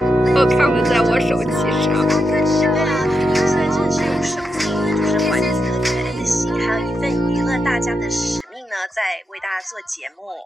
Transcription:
Already playing: B1 D#3 F#4 B4 D#5
0.67 A#1 F4
1.44 G#1 D#3 D#4 B4 D#5
2.21 D#3 D#4 B4 D#5
2.98 F#1 D#3 F#4 A#4 D#5
3.77 F4
4.54 G#1 G#3 D#4 B4 D#5
5.33 B1 F#3
6.13 A#1 F3 D4 A#4

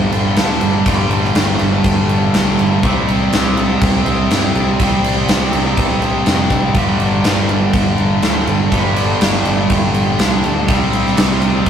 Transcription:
Already playing: G2 D3 G3
0.12 G1, crash
0.36 D2, snare, crash
0.61 G1, crash
0.86 G1 G2 D3 G3, kick, crash
1.11 crash
1.24 snare
1.35 G1, snare, crash
1.59 G1, crash
1.84 G1, kick, crash
2.09 crash
2.33 C2, snare, crash
2.59 G1, crash
2.83 C2 C3 G3 C4, kick, crash
3.08 C2, crash
3.32 C2, snare, crash
3.57 crash
3.81 C2, kick, crash
4.06 C2, crash
4.30 G2, snare, crash
4.54 C2, crash
4.79 C2 C3 G3 C4, kick, crash
5.04 crash
5.28 C2, snare, crash
5.53 C2, crash
5.77 C2, kick, crash
6.02 crash
6.26 F2, snare, crash
6.50 A1, kick, crash
6.74 G1 G2 D3 G3, kick, crash
6.99 G1, crash
7.24 G1, snare, crash
7.49 crash
7.74 G1, kick, crash
7.98 G1, crash
8.22 D2, snare, crash
8.47 G1, crash
8.71 G1 G2 D3 G3, kick, crash
8.96 crash
9.20 G1, snare, crash
9.45 G1, crash
9.70 G1, kick, crash
9.94 crash
10.19 C2, snare, crash
10.44 D2, crash
10.68 C2 C3 G3 C4, kick, crash
10.92 C2, crash
11.06 snare
11.17 C2, snare, crash
11.42 crash
11.66 kick, crash

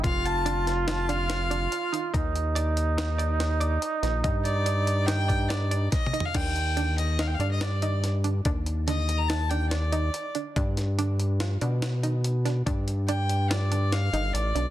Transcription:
0.04 F1 F4 F5, kick, closed hi-hat
0.25 A5, closed hi-hat
0.46 D4, closed hi-hat
0.67 snare, closed hi-hat
0.87 D#4 A5, snare, closed hi-hat
1.09 D4 F5, closed hi-hat
1.30 snare, closed hi-hat
1.51 D4, closed hi-hat
1.72 closed hi-hat
1.93 D#4, closed hi-hat
2.14 D#2 D#4, kick, closed hi-hat
2.36 closed hi-hat
2.55 D5, closed hi-hat
2.77 closed hi-hat
2.98 D#4, snare, closed hi-hat
3.18 D5, closed hi-hat
3.40 snare, closed hi-hat
3.60 D5, closed hi-hat
3.82 closed hi-hat
4.03 A#1 D#4, snare, closed hi-hat
4.24 G2 D#4, kick, closed hi-hat
4.45 D5, closed hi-hat
4.66 D5, closed hi-hat
4.87 closed hi-hat
5.06 D#4 G5, snare, closed hi-hat
5.28 D5, kick, closed hi-hat
5.49 D5, snare, closed hi-hat
5.71 D5, closed hi-hat
5.92 D#5, kick, snare, closed hi-hat
6.07 mid tom
6.13 D#4, closed hi-hat
6.20 floor tom
6.25 F5
6.34 D#2 D4 G5, kick, closed hi-hat, crash
6.56 closed hi-hat
6.77 D4, closed hi-hat
6.98 D#5, closed hi-hat
7.19 D#4 F5, snare, closed hi-hat
7.27 G5
7.34 F5
7.39 G2 D4, closed hi-hat
7.52 D#5
7.61 D5, snare, closed hi-hat
7.82 D#4, closed hi-hat
8.04 snare, closed hi-hat
8.24 D4, closed hi-hat
8.45 D#2 D4, kick, closed hi-hat
8.66 closed hi-hat
8.87 D3 D#5, closed hi-hat
9.09 closed hi-hat
9.18 A#5
9.28 D#4 A5, snare, closed hi-hat
9.49 D4 G5, closed hi-hat
9.70 D5, snare, closed hi-hat
9.92 D#4, closed hi-hat
10.14 closed hi-hat
10.35 D4, closed hi-hat
10.56 G2 D4, kick, closed hi-hat
10.77 snare, closed hi-hat
10.99 D4, closed hi-hat
11.20 closed hi-hat
11.40 F4, snare, closed hi-hat
11.61 B2 D4, closed hi-hat
11.82 snare, closed hi-hat
12.03 D#4, closed hi-hat
12.24 closed hi-hat
12.45 D4, snare, closed hi-hat
12.66 G2 D4, kick, closed hi-hat
12.88 closed hi-hat
13.08 D4 G5, closed hi-hat
13.29 closed hi-hat
13.50 F4 D5, snare, closed hi-hat
13.72 D4, closed hi-hat
13.92 F5, snare, closed hi-hat
14.13 G1 D#4, closed hi-hat
14.33 A1 D5, closed hi-hat
14.55 B1 D4, closed hi-hat

